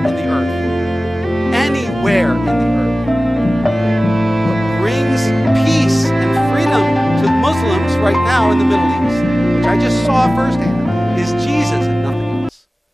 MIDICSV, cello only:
0, 0, Header, 1, 2, 480
1, 0, Start_track
1, 0, Key_signature, -1, "major"
1, 0, Tempo, 604839
1, 40, Time_signature, 3, 2, 24, 8
1, 1960, Tempo, 596421
1, 7240, Tempo, 617920
1, 9927, End_track
2, 0, Start_track
2, 0, Title_t, "Cello"
2, 0, Program_c, 0, 42
2, 30, Note_on_c, 0, 65, 64
2, 990, Note_on_c, 0, 67, 66
2, 1002, Note_off_c, 0, 65, 0
2, 1475, Note_off_c, 0, 67, 0
2, 1481, Note_on_c, 0, 65, 66
2, 1713, Note_on_c, 0, 64, 65
2, 1725, Note_off_c, 0, 65, 0
2, 1955, Note_on_c, 0, 62, 67
2, 1967, Note_off_c, 0, 64, 0
2, 2429, Note_on_c, 0, 60, 63
2, 2441, Note_off_c, 0, 62, 0
2, 2676, Note_on_c, 0, 62, 66
2, 2688, Note_off_c, 0, 60, 0
2, 2917, Note_off_c, 0, 62, 0
2, 2929, Note_on_c, 0, 65, 75
2, 3165, Note_on_c, 0, 64, 83
2, 3177, Note_off_c, 0, 65, 0
2, 3885, Note_on_c, 0, 65, 87
2, 3897, Note_off_c, 0, 64, 0
2, 4373, Note_on_c, 0, 60, 80
2, 4385, Note_off_c, 0, 65, 0
2, 4842, Note_on_c, 0, 64, 88
2, 4854, Note_off_c, 0, 60, 0
2, 5100, Note_on_c, 0, 62, 91
2, 5112, Note_off_c, 0, 64, 0
2, 5812, Note_on_c, 0, 60, 76
2, 5824, Note_off_c, 0, 62, 0
2, 6034, Note_off_c, 0, 60, 0
2, 6038, Note_on_c, 0, 64, 76
2, 6280, Note_on_c, 0, 62, 67
2, 6292, Note_off_c, 0, 64, 0
2, 6519, Note_on_c, 0, 60, 83
2, 6531, Note_off_c, 0, 62, 0
2, 7237, Note_off_c, 0, 60, 0
2, 7242, Note_on_c, 0, 62, 90
2, 8163, Note_off_c, 0, 62, 0
2, 8176, Note_on_c, 0, 64, 62
2, 8416, Note_on_c, 0, 62, 60
2, 8427, Note_off_c, 0, 64, 0
2, 8662, Note_on_c, 0, 65, 65
2, 8674, Note_off_c, 0, 62, 0
2, 9877, Note_off_c, 0, 65, 0
2, 9927, End_track
0, 0, End_of_file